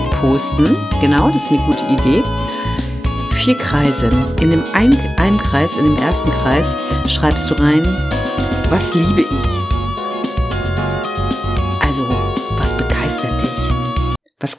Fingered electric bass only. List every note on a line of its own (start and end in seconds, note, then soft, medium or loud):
0.12 0.30 C#2 loud
0.51 0.61 C#2 medium
0.65 0.83 G#2 medium
0.91 1.10 F#2 medium
1.18 1.36 C#3 loud
1.58 1.67 C#2 medium
1.98 2.16 A1 loud
2.24 2.43 A1 medium
2.65 2.74 A1 medium
2.77 2.96 B1 medium
3.04 3.23 A1 medium
3.31 3.49 A2 loud
3.71 3.80 A1 medium
3.98 4.07 B1 medium
4.11 4.20 F#1 medium
4.25 4.34 E1 loud
4.38 4.56 F#1 loud
4.78 4.87 F#1 medium
4.91 5.09 C#2 loud
5.18 5.36 A#1 medium
5.45 5.63 F#2 loud
5.84 5.93 F#1 medium
6.24 6.42 B1 medium
6.51 6.69 C#2 loud
6.91 7.00 C#2 medium
7.04 7.31 C#2 medium
7.31 7.49 D#2 medium
7.58 7.76 C#3 loud
7.97 8.06 C#2 loud
8.10 8.20 G#1 loud
8.37 8.46 F#1 loud
8.50 8.60 F1 medium
8.64 8.82 F#1 loud
9.04 9.13 F#1 loud
9.30 9.39 F#1 medium
9.44 9.62 F#2 loud
9.71 9.89 F#1 medium
10.37 10.46 A#1 medium
10.51 10.60 F#1 loud
10.64 10.77 F1 loud
10.77 10.95 F#1 loud
11.17 11.26 F#1 medium
11.43 11.52 F#1 loud
11.56 11.75 F#2 loud
12.10 12.28 F#1 loud
12.50 12.59 G#1 loud
12.63 12.77 G#1 medium
12.77 12.86 A#1 medium
12.90 13.08 B1 loud
13.30 13.39 B1 loud
13.57 13.66 B1 loud
13.70 13.88 B2 loud
13.96 14.15 B1 medium